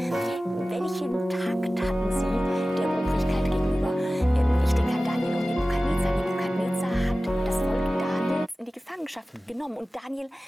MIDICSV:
0, 0, Header, 1, 5, 480
1, 0, Start_track
1, 0, Key_signature, -6, "minor"
1, 0, Tempo, 681818
1, 1277, Time_signature, 4, 2, 24, 8
1, 5964, End_track
2, 0, Start_track
2, 0, Title_t, "Horn section"
2, 0, Program_c, 0, 61
2, 88, Note_on_c, 0, 61, 96
2, 88, Note_on_c, 0, 66, 94
2, 88, Note_on_c, 0, 70, 97
2, 88, Note_on_c, 0, 73, 104
2, 237, Note_off_c, 0, 66, 0
2, 238, Note_off_c, 0, 61, 0
2, 238, Note_off_c, 0, 70, 0
2, 238, Note_off_c, 0, 73, 0
2, 1274, Note_on_c, 0, 58, 91
2, 1274, Note_on_c, 0, 63, 82
2, 1274, Note_on_c, 0, 66, 80
2, 1274, Note_on_c, 0, 70, 99
2, 2687, Note_off_c, 0, 58, 0
2, 2687, Note_off_c, 0, 63, 0
2, 2687, Note_off_c, 0, 66, 0
2, 2687, Note_off_c, 0, 70, 0
2, 2964, Note_on_c, 0, 59, 89
2, 2964, Note_on_c, 0, 65, 78
2, 2964, Note_on_c, 0, 68, 88
2, 2964, Note_on_c, 0, 71, 97
2, 3666, Note_off_c, 0, 59, 0
2, 3666, Note_off_c, 0, 65, 0
2, 3666, Note_off_c, 0, 68, 0
2, 3666, Note_off_c, 0, 71, 0
2, 3915, Note_on_c, 0, 61, 94
2, 3915, Note_on_c, 0, 66, 93
2, 3915, Note_on_c, 0, 73, 103
2, 3916, Note_on_c, 0, 70, 86
2, 4857, Note_off_c, 0, 61, 0
2, 4857, Note_off_c, 0, 66, 0
2, 4857, Note_off_c, 0, 70, 0
2, 4857, Note_off_c, 0, 73, 0
2, 5109, Note_on_c, 0, 63, 87
2, 5109, Note_on_c, 0, 66, 93
2, 5109, Note_on_c, 0, 70, 93
2, 5109, Note_on_c, 0, 75, 95
2, 5964, Note_off_c, 0, 63, 0
2, 5964, Note_off_c, 0, 66, 0
2, 5964, Note_off_c, 0, 70, 0
2, 5964, Note_off_c, 0, 75, 0
2, 5964, End_track
3, 0, Start_track
3, 0, Title_t, "Tine electric piano"
3, 0, Program_c, 1, 4
3, 0, Control_c, 1, 64, 127
3, 0, Note_on_c, 1, 53, 79
3, 0, Note_on_c, 1, 59, 72
3, 72, Note_off_c, 1, 59, 0
3, 77, Note_off_c, 1, 53, 0
3, 80, Note_on_c, 1, 65, 87
3, 85, Control_c, 1, 64, 0
3, 187, Control_c, 1, 64, 127
3, 318, Note_on_c, 1, 54, 71
3, 567, Note_on_c, 1, 66, 80
3, 792, Note_off_c, 1, 54, 0
3, 801, Note_on_c, 1, 54, 86
3, 1027, Note_on_c, 1, 58, 73
3, 1038, Note_off_c, 1, 65, 0
3, 1272, Note_off_c, 1, 54, 0
3, 1272, Note_off_c, 1, 58, 0
3, 1280, Note_on_c, 1, 54, 86
3, 1282, Note_off_c, 1, 66, 0
3, 1287, Control_c, 1, 64, 0
3, 1389, Control_c, 1, 64, 127
3, 1520, Note_on_c, 1, 61, 79
3, 1749, Note_off_c, 1, 54, 0
3, 1758, Note_on_c, 1, 54, 76
3, 2002, Note_on_c, 1, 63, 94
3, 2227, Note_off_c, 1, 54, 0
3, 2235, Note_on_c, 1, 54, 76
3, 2472, Note_on_c, 1, 66, 76
3, 2478, Note_off_c, 1, 61, 0
3, 2707, Note_off_c, 1, 54, 0
3, 2716, Note_on_c, 1, 54, 87
3, 2955, Note_off_c, 1, 66, 0
3, 2956, Note_off_c, 1, 54, 0
3, 2957, Note_on_c, 1, 59, 74
3, 2960, Note_off_c, 1, 63, 0
3, 2967, Control_c, 1, 64, 0
3, 3078, Control_c, 1, 64, 127
3, 3193, Note_on_c, 1, 53, 90
3, 3414, Note_off_c, 1, 59, 0
3, 3422, Note_on_c, 1, 59, 73
3, 3663, Note_off_c, 1, 53, 0
3, 3672, Note_on_c, 1, 53, 77
3, 3910, Note_off_c, 1, 59, 0
3, 3914, Note_off_c, 1, 53, 0
3, 3917, Note_on_c, 1, 65, 90
3, 3926, Control_c, 1, 64, 0
3, 4050, Control_c, 1, 64, 127
3, 4154, Note_on_c, 1, 54, 74
3, 4405, Note_on_c, 1, 66, 82
3, 4629, Note_off_c, 1, 54, 0
3, 4638, Note_on_c, 1, 54, 88
3, 4866, Note_on_c, 1, 58, 73
3, 4877, Note_off_c, 1, 65, 0
3, 5112, Note_off_c, 1, 54, 0
3, 5112, Note_off_c, 1, 58, 0
3, 5120, Note_on_c, 1, 54, 86
3, 5121, Note_off_c, 1, 66, 0
3, 5126, Control_c, 1, 64, 0
3, 5234, Control_c, 1, 64, 127
3, 5358, Note_on_c, 1, 61, 77
3, 5589, Note_off_c, 1, 54, 0
3, 5598, Note_on_c, 1, 54, 74
3, 5842, Note_on_c, 1, 63, 93
3, 5964, Note_off_c, 1, 54, 0
3, 5964, Note_off_c, 1, 61, 0
3, 5964, Note_off_c, 1, 63, 0
3, 5964, End_track
4, 0, Start_track
4, 0, Title_t, "String section"
4, 0, Program_c, 2, 48
4, 1264, Note_on_c, 2, 54, 78
4, 1264, Note_on_c, 2, 63, 94
4, 1265, Note_on_c, 2, 49, 81
4, 1265, Note_on_c, 2, 58, 73
4, 2934, Note_off_c, 2, 54, 0
4, 2934, Note_off_c, 2, 58, 0
4, 2934, Note_off_c, 2, 63, 0
4, 2970, Note_on_c, 2, 56, 79
4, 2970, Note_on_c, 2, 77, 93
4, 2971, Note_on_c, 2, 59, 72
4, 3914, Note_off_c, 2, 56, 0
4, 3914, Note_off_c, 2, 59, 0
4, 3914, Note_on_c, 2, 54, 79
4, 3914, Note_on_c, 2, 58, 77
4, 5083, Note_off_c, 2, 49, 0
4, 5102, Note_off_c, 2, 77, 0
4, 5103, Note_off_c, 2, 54, 0
4, 5124, Note_on_c, 2, 49, 81
4, 5124, Note_on_c, 2, 54, 73
4, 5124, Note_on_c, 2, 63, 94
4, 5964, Note_off_c, 2, 49, 0
4, 5964, Note_off_c, 2, 54, 0
4, 5964, Note_off_c, 2, 58, 0
4, 5964, Note_off_c, 2, 63, 0
4, 5964, End_track
5, 0, Start_track
5, 0, Title_t, "Sub bass"
5, 0, Program_c, 3, 38
5, 1283, Note_on_c, 3, 27, 104
5, 1709, Note_off_c, 3, 27, 0
5, 2149, Note_on_c, 3, 30, 100
5, 2692, Note_off_c, 3, 30, 0
5, 2963, Note_on_c, 3, 37, 95
5, 3389, Note_off_c, 3, 37, 0
5, 3923, Note_on_c, 3, 30, 101
5, 4349, Note_off_c, 3, 30, 0
5, 4883, Note_on_c, 3, 30, 94
5, 5010, Note_off_c, 3, 30, 0
5, 5121, Note_on_c, 3, 27, 108
5, 5548, Note_off_c, 3, 27, 0
5, 5964, End_track
0, 0, End_of_file